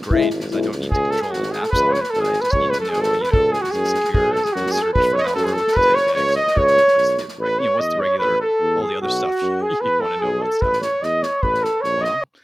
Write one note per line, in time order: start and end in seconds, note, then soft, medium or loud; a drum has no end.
0.02 snare soft
0.11 0.23 C#2 loud
0.11 0.30 G#3 medium
0.11 0.28 E4 medium
0.11 kick medium
0.21 snare soft
0.30 0.51 G#1 medium
0.30 snare soft
0.40 snare soft
0.51 0.71 B1 loud
0.51 0.69 G#3 medium
0.51 0.67 E4 medium
0.51 snare soft
0.62 snare soft
0.72 0.91 C#2 medium
0.72 snare soft
0.81 snare soft
0.91 1.16 C#2 loud
0.91 1.12 G#4 medium
0.91 1.15 G#4 medium
0.91 kick medium
1.10 1.22 A4 medium
1.10 1.25 A4 medium
1.10 snare soft
1.20 1.32 G#4 medium
1.20 1.34 G#4 medium
1.20 snare soft
1.31 1.56 G#1 medium
1.31 1.53 F#4 medium
1.31 1.54 F#4 medium
1.31 snare soft
1.43 snare soft
1.51 1.62 G#4 medium
1.51 1.65 G#4 medium
1.51 snare soft
1.60 1.70 A4 medium
1.60 1.72 A4 medium
1.60 snare soft
1.70 1.92 B4 medium
1.70 1.94 B4 loud
1.70 kick medium
1.75 1.96 C#2 loud
1.90 2.02 C#5 medium
1.90 2.03 C#5 medium
1.90 snare soft
2.00 2.12 B4 medium
2.00 2.13 B4 medium
2.00 snare soft
2.10 2.22 A4 medium
2.10 2.23 A4 medium
2.10 snare soft
2.15 2.37 G#1 medium
2.20 2.42 G#4 medium
2.20 2.43 G#4 medium
2.20 snare soft
2.33 snare soft
2.41 2.53 B4 medium
2.41 2.52 B4 medium
2.41 snare soft
2.51 2.77 C#2 loud
2.51 2.71 C#5 loud
2.51 2.72 C#5 medium
2.51 kick medium
2.69 2.79 B4 medium
2.69 2.80 B4 medium
2.69 snare soft
2.80 2.90 A4 medium
2.80 2.93 A4 medium
2.80 snare soft
2.89 3.02 G#4 medium
2.89 3.03 G#4 medium
2.93 3.17 G#1 loud
2.93 snare soft
3.00 3.23 A4 medium
3.00 3.24 A4 medium
3.00 snare soft
3.12 snare soft
3.21 3.30 B4 medium
3.21 3.32 B4 medium
3.21 snare soft
3.31 3.57 C#2 loud
3.31 3.53 A4 loud
3.31 3.54 A4 medium
3.31 kick loud
3.52 3.63 G#4 medium
3.52 3.64 G#4 medium
3.52 snare soft
3.61 3.73 F#4 medium
3.61 snare soft
3.71 3.97 F#2 medium
3.71 4.11 G#4 medium
3.71 4.13 G#4 medium
3.71 snare soft
3.84 snare soft
3.94 snare soft
4.04 snare soft
4.12 4.37 B1 medium
4.12 4.33 G#4 medium
4.12 4.34 G#4 loud
4.12 kick medium
4.32 4.46 A4 medium
4.32 snare soft
4.44 4.54 G#4 medium
4.44 4.56 G#4 medium
4.44 snare soft
4.53 4.78 F#2 loud
4.53 4.74 F#4 medium
4.53 4.73 F#4 medium
4.53 snare soft
4.66 snare soft
4.71 4.84 G#4 medium
4.71 4.83 G#4 loud
4.76 snare soft
4.82 4.92 A4 medium
4.82 4.93 A4 medium
4.93 5.17 B1 loud
4.93 5.15 B4 loud
4.93 5.17 B4 medium
4.93 kick medium
5.13 5.20 C#5 loud
5.13 5.18 C#5 medium
5.18 5.22 C#5 medium
5.18 5.28 C#5 medium
5.18 5.22 D#5 medium
5.18 5.26 D#5 medium
5.24 5.34 B4 medium
5.24 5.35 B4 medium
5.24 snare soft
5.34 5.58 F#2 medium
5.34 5.45 A4 medium
5.34 5.48 A4 loud
5.34 snare soft
5.43 5.54 G#4 medium
5.43 5.57 G#4 medium
5.43 snare soft
5.53 5.75 A4 medium
5.53 5.78 A4 loud
5.53 snare soft
5.67 snare soft
5.73 5.98 F#1 loud
5.73 5.95 B4 medium
5.73 5.97 B4 loud
5.73 kick medium
5.94 6.13 C#5 medium
5.94 6.15 C#5 loud
5.94 snare soft
6.07 snare soft
6.13 6.39 C#2 loud
6.13 6.34 C#5 medium
6.13 6.35 C#5 loud
6.13 snare soft
6.27 snare soft
6.35 6.57 D#5 medium
6.35 6.59 D#5 loud
6.35 snare soft
6.47 snare soft
6.56 6.79 C#2 loud
6.56 7.17 C#5 medium
6.56 7.18 C#5 loud
6.56 kick medium
6.67 snare soft
6.77 snare soft
6.88 snare soft
6.97 7.19 B1 medium
6.97 snare soft
7.08 snare soft
7.17 snare soft
7.28 snare soft
7.38 7.61 A1 loud
7.38 7.60 B4 medium
7.38 7.61 B4 medium
7.59 7.82 C#5 medium
7.59 7.80 C#5 medium
7.79 8.01 E2 medium
7.79 8.02 D#5 medium
8.00 8.18 C#5 loud
8.00 8.19 C#5 medium
8.19 8.42 A1 medium
8.19 8.38 B4 loud
8.19 8.38 B4 medium
8.41 8.83 A4 medium
8.41 8.84 A4 loud
8.61 8.83 E2 medium
8.81 9.01 G#4 medium
9.02 9.24 B1 medium
9.02 9.64 F#4 medium
9.02 9.63 F#4 medium
9.42 9.64 F#2 medium
9.61 9.82 G#4 medium
9.61 9.82 G#4 loud
9.80 10.04 E2 medium
9.80 10.03 B4 medium
9.80 10.02 B4 loud
10.00 10.21 A4 medium
10.00 10.23 A4 medium
10.20 10.44 B1 loud
10.20 10.43 G#4 medium
10.41 10.63 A4 medium
10.41 10.65 A4 medium
10.61 10.85 A1 medium
10.61 10.80 B4 medium
10.61 10.83 B4 medium
10.61 kick medium
10.73 snare soft
10.81 11.04 C#5 medium
10.81 11.06 C#5 medium
10.81 snare soft
11.02 11.25 E2 medium
11.02 11.24 D#5 medium
11.02 11.27 D#5 medium
11.02 snare soft
11.22 11.44 C#5 medium
11.22 snare soft
11.42 11.66 A1 medium
11.42 11.65 B4 loud
11.42 11.64 B4 medium
11.42 kick medium
11.54 snare soft
11.62 11.84 A4 medium
11.62 11.83 A4 medium
11.62 snare soft
11.81 12.07 A#1 medium
11.81 12.03 C#5 loud
11.81 12.06 C#5 medium
11.81 snare soft
12.01 12.23 D#5 loud
12.01 12.24 D#5 medium
12.01 snare soft